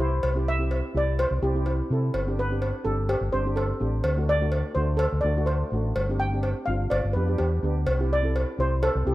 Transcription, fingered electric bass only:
0, 0, Header, 1, 2, 480
1, 0, Start_track
1, 0, Key_signature, 0, "major"
1, 0, Tempo, 477327
1, 238, Time_signature, 4, 2, 24, 8
1, 9194, End_track
2, 0, Start_track
2, 0, Title_t, "Fingered electric bass"
2, 0, Program_c, 0, 33
2, 0, Note_on_c, 0, 36, 83
2, 208, Note_off_c, 0, 36, 0
2, 233, Note_on_c, 0, 36, 85
2, 804, Note_off_c, 0, 36, 0
2, 951, Note_on_c, 0, 36, 95
2, 1243, Note_off_c, 0, 36, 0
2, 1315, Note_on_c, 0, 36, 88
2, 1409, Note_off_c, 0, 36, 0
2, 1428, Note_on_c, 0, 36, 85
2, 1811, Note_off_c, 0, 36, 0
2, 1914, Note_on_c, 0, 48, 86
2, 2105, Note_off_c, 0, 48, 0
2, 2150, Note_on_c, 0, 31, 88
2, 2723, Note_off_c, 0, 31, 0
2, 2866, Note_on_c, 0, 31, 91
2, 3160, Note_off_c, 0, 31, 0
2, 3228, Note_on_c, 0, 31, 95
2, 3324, Note_off_c, 0, 31, 0
2, 3350, Note_on_c, 0, 31, 85
2, 3732, Note_off_c, 0, 31, 0
2, 3829, Note_on_c, 0, 33, 92
2, 4022, Note_off_c, 0, 33, 0
2, 4064, Note_on_c, 0, 38, 85
2, 4638, Note_off_c, 0, 38, 0
2, 4783, Note_on_c, 0, 38, 97
2, 5077, Note_off_c, 0, 38, 0
2, 5153, Note_on_c, 0, 38, 92
2, 5247, Note_off_c, 0, 38, 0
2, 5267, Note_on_c, 0, 38, 82
2, 5650, Note_off_c, 0, 38, 0
2, 5749, Note_on_c, 0, 33, 95
2, 5941, Note_off_c, 0, 33, 0
2, 5987, Note_on_c, 0, 31, 96
2, 6560, Note_off_c, 0, 31, 0
2, 6711, Note_on_c, 0, 31, 100
2, 6903, Note_off_c, 0, 31, 0
2, 6952, Note_on_c, 0, 31, 95
2, 7052, Note_off_c, 0, 31, 0
2, 7079, Note_on_c, 0, 31, 85
2, 7170, Note_off_c, 0, 31, 0
2, 7191, Note_on_c, 0, 41, 76
2, 7409, Note_off_c, 0, 41, 0
2, 7438, Note_on_c, 0, 40, 81
2, 7653, Note_off_c, 0, 40, 0
2, 7670, Note_on_c, 0, 38, 75
2, 7888, Note_off_c, 0, 38, 0
2, 7910, Note_on_c, 0, 36, 91
2, 8482, Note_off_c, 0, 36, 0
2, 8633, Note_on_c, 0, 36, 90
2, 8923, Note_off_c, 0, 36, 0
2, 9002, Note_on_c, 0, 36, 95
2, 9092, Note_off_c, 0, 36, 0
2, 9114, Note_on_c, 0, 36, 86
2, 9194, Note_off_c, 0, 36, 0
2, 9194, End_track
0, 0, End_of_file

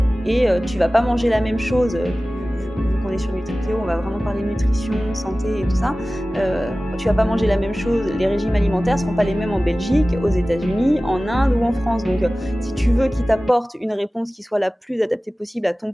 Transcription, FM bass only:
0, 0, Header, 1, 2, 480
1, 0, Start_track
1, 0, Tempo, 714286
1, 1861, Time_signature, 4, 2, 24, 8
1, 9083, End_track
2, 0, Start_track
2, 0, Title_t, "FM bass"
2, 0, Program_c, 0, 39
2, 0, Note_on_c, 0, 33, 95
2, 155, Note_off_c, 0, 33, 0
2, 181, Note_on_c, 0, 33, 88
2, 393, Note_off_c, 0, 33, 0
2, 420, Note_on_c, 0, 33, 98
2, 632, Note_off_c, 0, 33, 0
2, 661, Note_on_c, 0, 33, 87
2, 873, Note_off_c, 0, 33, 0
2, 906, Note_on_c, 0, 33, 99
2, 1115, Note_off_c, 0, 33, 0
2, 1144, Note_on_c, 0, 33, 86
2, 1354, Note_off_c, 0, 33, 0
2, 1380, Note_on_c, 0, 33, 88
2, 1592, Note_off_c, 0, 33, 0
2, 1621, Note_on_c, 0, 33, 86
2, 1832, Note_off_c, 0, 33, 0
2, 1861, Note_on_c, 0, 33, 98
2, 2072, Note_off_c, 0, 33, 0
2, 2100, Note_on_c, 0, 33, 90
2, 2312, Note_off_c, 0, 33, 0
2, 2344, Note_on_c, 0, 33, 101
2, 2554, Note_off_c, 0, 33, 0
2, 2583, Note_on_c, 0, 33, 89
2, 2793, Note_off_c, 0, 33, 0
2, 2825, Note_on_c, 0, 33, 93
2, 3035, Note_off_c, 0, 33, 0
2, 3065, Note_on_c, 0, 33, 84
2, 3275, Note_off_c, 0, 33, 0
2, 3298, Note_on_c, 0, 33, 89
2, 3511, Note_off_c, 0, 33, 0
2, 3547, Note_on_c, 0, 33, 94
2, 3756, Note_off_c, 0, 33, 0
2, 3785, Note_on_c, 0, 30, 112
2, 3995, Note_off_c, 0, 30, 0
2, 4029, Note_on_c, 0, 30, 90
2, 4237, Note_off_c, 0, 30, 0
2, 4269, Note_on_c, 0, 30, 94
2, 4477, Note_off_c, 0, 30, 0
2, 4507, Note_on_c, 0, 30, 95
2, 4716, Note_off_c, 0, 30, 0
2, 4744, Note_on_c, 0, 30, 94
2, 4954, Note_off_c, 0, 30, 0
2, 4985, Note_on_c, 0, 30, 86
2, 5195, Note_off_c, 0, 30, 0
2, 5222, Note_on_c, 0, 30, 86
2, 5433, Note_off_c, 0, 30, 0
2, 5464, Note_on_c, 0, 30, 94
2, 5674, Note_off_c, 0, 30, 0
2, 5704, Note_on_c, 0, 29, 102
2, 5914, Note_off_c, 0, 29, 0
2, 5944, Note_on_c, 0, 29, 91
2, 6154, Note_off_c, 0, 29, 0
2, 6185, Note_on_c, 0, 29, 99
2, 6395, Note_off_c, 0, 29, 0
2, 6423, Note_on_c, 0, 29, 97
2, 6633, Note_off_c, 0, 29, 0
2, 6663, Note_on_c, 0, 29, 105
2, 6874, Note_off_c, 0, 29, 0
2, 6902, Note_on_c, 0, 29, 85
2, 7113, Note_off_c, 0, 29, 0
2, 7140, Note_on_c, 0, 29, 93
2, 7352, Note_off_c, 0, 29, 0
2, 7383, Note_on_c, 0, 29, 92
2, 7594, Note_off_c, 0, 29, 0
2, 7620, Note_on_c, 0, 33, 101
2, 7832, Note_off_c, 0, 33, 0
2, 7858, Note_on_c, 0, 33, 91
2, 8071, Note_off_c, 0, 33, 0
2, 8101, Note_on_c, 0, 33, 102
2, 8312, Note_off_c, 0, 33, 0
2, 8341, Note_on_c, 0, 33, 90
2, 8553, Note_off_c, 0, 33, 0
2, 8583, Note_on_c, 0, 33, 103
2, 8794, Note_off_c, 0, 33, 0
2, 8819, Note_on_c, 0, 33, 85
2, 9031, Note_off_c, 0, 33, 0
2, 9063, Note_on_c, 0, 33, 89
2, 9083, Note_off_c, 0, 33, 0
2, 9083, End_track
0, 0, End_of_file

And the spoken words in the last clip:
et tu vas pas manger la même chose, vu, qu'on est sur Nutrikeo, on va vraiment parler nutrition, santé et tout ça. Euh, tu vas pas manger la même chose. Les régimes alimentaires seront pas les mêmes en Belgique, aux États-Unis, en Inde ou en France. Donc, si tu veux qu'il t'apporte une réponse qui soit la plus adaptée possible à ton